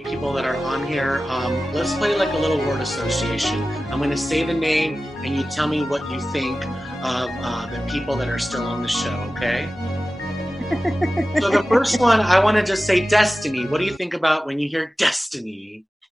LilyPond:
<<
  \new Staff \with { instrumentName = "Celesta" } { \time 3/4 \key des \major \tempo 4 = 142 r2. | r2. | r2. | r2 bes'''4 |
\key fis \major gis'''8 fis'''4 eis'''8 dis'''4 | cis'''4 gis'''4 ais'''4 | gis'''8 fis'''4 eis'''8 dis'''4 | cis'''4 fis'''4 r4 |
\key aes \mixolydian bes'''2 des''''4 | ees''''4 des''''4 e''''4 | c''''8 c''''8 bes'''8 aes'''8 ges'''8 f'''8 | }
  \new Staff \with { instrumentName = "Violin section" } { \time 3/4 \key des \major f''16 aes''16 f''16 aes''16 f''16 aes''16 f''16 aes''16 f''16 aes''16 f''16 aes''16 | ges''16 a''16 ges''16 a''16 ges''16 a''16 ges''16 a''16 ges''16 a''16 ges''16 a''16 | ges''16 aes''16 ges''16 aes''16 des''16 f''16 des''16 f''16 ges''16 aes''16 ges''16 aes''16 | f''16 aes''16 f''16 aes''16 f''8. ges''16 aes''8 ges''8 |
\key fis \major ais''16 fis''16 ais''16 fis''16 ais''16 fis''16 ais''16 fis''16 ais''16 fis''16 ais''16 fis''16 | gis''16 eis''16 gis''16 eis''16 gis''16 eis''16 gis''16 eis''16 gis''16 eis''16 gis''16 eis''16 | fis''16 cis''16 fis''16 cis''16 fis''16 cis''16 fis''16 cis''16 fis''16 cis''16 fis''16 cis''16 | fis''16 cis''16 fis''16 cis''16 fis''16 cis''16 fis''16 cis''16 fis''16 cis''16 fis''16 cis''16 |
\key aes \mixolydian des''16 ees''16 des''16 ees''16 des''16 ees''16 des''16 ees''16 des''16 ees''16 des''16 ees''16 | des''16 e''16 des''16 e''16 des''16 e''16 des''16 e''16 des''16 e''16 des''16 e''16 | ees''2 des''4 | }
  \new Staff \with { instrumentName = "Violin section" } { \time 3/4 \key des \major f'2. | ees'4 des'4 ees'4 | c'4 des'4 ees'4 | f'2~ f'8 r8 |
\key fis \major ais'16 cis''16 ais'16 cis''16 ais'16 cis''16 ais'16 cis''16 ais'16 cis''16 ais'16 cis''16 | b'16 cis''16 b'16 cis''16 b'16 cis''16 b'16 cis''16 b'16 cis''16 b'16 cis''16 | ais'16 fis'16 ais'16 fis'16 ais'16 fis'16 ais'16 fis'16 ais'16 fis'16 ais'16 fis'16 | ais'16 fis'16 ais'16 fis'16 ais'16 fis'16 ais'16 fis'16 ais'16 fis'16 ais'16 fis'16 |
\key aes \mixolydian bes'16 des''16 bes'16 des''16 bes'16 des''16 bes'16 des''16 bes'16 des''16 bes'16 des''16 | bes'16 g'16 bes'16 g'16 bes'16 g'16 bes'16 g'16 bes'16 g'16 bes'16 g'16 | aes'2 aes'4 | }
  \new Staff \with { instrumentName = "Cello section" } { \time 3/4 \key des \major aes'8. bes'16 c''8 bes'8 c''8 bes'8 | c''8. des''16 ees''8 des''8 ees''8 des''8 | aes'8. bes'16 c''8 bes'8 ges'8. ees'16 | des'2~ des'8 r8 |
\key fis \major fis,4 fis,4 fis,4 | fis,4 fis,4 fis,4 | ais,4 ais,4 ais,4 | fis,4 fis,4 fis,4 |
\key aes \mixolydian ges,2. | g,2. | aes,2 des4 | }
  \new Staff \with { instrumentName = "Viola section" } { \time 3/4 \key des \major <f' aes'>16 <des' f'>16 <f' aes'>16 <des' f'>16 <f' aes'>16 <des' f'>16 <f' aes'>16 <des' f'>16 <f' aes'>16 <des' f'>16 <f' aes'>16 <des' f'>16 | <ees' ges'>16 <des' ees'>16 <ees' ges'>16 <des' ees'>16 <ees' ges'>16 <des' ees'>16 <ees' ges'>16 <des' ees'>16 <ees' ges'>16 <des' ees'>16 <ees' ges'>16 <des' ees'>16 | <ees' ges'>16 <c' aes'>16 <ees' ges'>16 <c' aes'>16 <bes f'>16 <des' bes'>16 <bes f'>16 <des' bes'>16 <ees' ges'>16 <c' aes'>16 <ees' ges'>16 <c' aes'>16 | <aes f'>16 <des' aes'>16 <aes f'>16 <des' aes'>16 <aes f'>16 <des' aes'>16 <aes f'>16 <des' aes'>16 <aes f'>16 <des' aes'>16 <aes f'>16 <des' aes'>16 |
\key fis \major ais16 cis'16 ais16 cis'16 ais16 cis'16 ais16 cis'16 ais16 cis'16 ais16 cis'16 | b16 cis'16 b16 cis'16 b16 cis'16 b16 cis'16 b16 cis'16 b16 cis'16 | ais16 cis'16 ais16 cis'16 ais16 cis'16 ais16 cis'16 ais16 cis'16 ais16 cis'16 | ais16 cis'16 ais16 cis'16 ais16 cis'16 ais16 cis'16 ais16 cis'16 ais16 cis'16 |
\key aes \mixolydian ees'16 des'16 ees'16 des'16 ees'16 des'16 ees'16 des'16 ees'16 des'16 ees'16 des'16 | bes16 des'16 bes16 des'16 bes16 des'16 bes16 des'16 bes16 des'16 bes16 des'16 | aes2 aes4 | }
  \new Staff \with { instrumentName = "Double bass section" } { \clef bass \time 3/4 \key des \major f,,4 f,,4 f,,4 | ges,,4 ges,,4 ges,,4 | aes,,4 bes,,4 aes,,4 | des,4 des,4 des,4 |
\key fis \major fis,,4 fis,,4 fis,,4 | fis,,4 fis,,4 fis,,4 | ais,,4 ais,,4 ais,,4 | fis,,4 fis,,4 fis,,4 |
\key aes \mixolydian ges,,2. | g,,2. | aes,,2 des,4 | }
>>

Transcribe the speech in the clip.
people that are on here. Um, let's play like a little word association. I'm going to say the name, and you tell me what you think of uh, the people that are still on the show. Okay. So the first one, I want to just say Destiny. What do you think about when you hear Destiny?